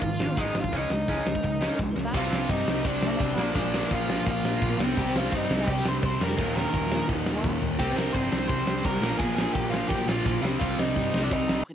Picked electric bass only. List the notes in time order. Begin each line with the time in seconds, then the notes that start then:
0.01 G#1
0.37 G#1
0.54 G#1
0.72 C#2
0.90 C#2
1.08 C#2
1.25 C#2
1.44 C#2
1.79 C#2
1.96 C#2
2.14 C2
2.30 C2
2.49 G2
2.66 C2
2.85 C2
3.01 C2
3.20 C2
3.37 A#1
3.55 A#1
3.91 A#1
4.26 A#1
4.44 A#1
4.62 A#1
4.78 C2
4.97 C2
5.14 C2
5.32 G2
5.49 C2
5.67 C2
5.85 C2
6.02 C2
6.20 F2
6.38 D#1
6.73 D#1
7.08 D#1
7.26 D#1
7.44 D#1
7.61 D#1
7.79 C2
7.95 C2
8.14 G1
8.31 C2
8.49 C2
8.66 C2
8.85 C2
9.00 A#1
9.19 A#1
9.55 A#1
9.90 A#1
10.06 A#1
10.26 A#1
10.42 C2
10.61 C2
10.96 G2
11.15 C2
11.31 C2
11.49 C2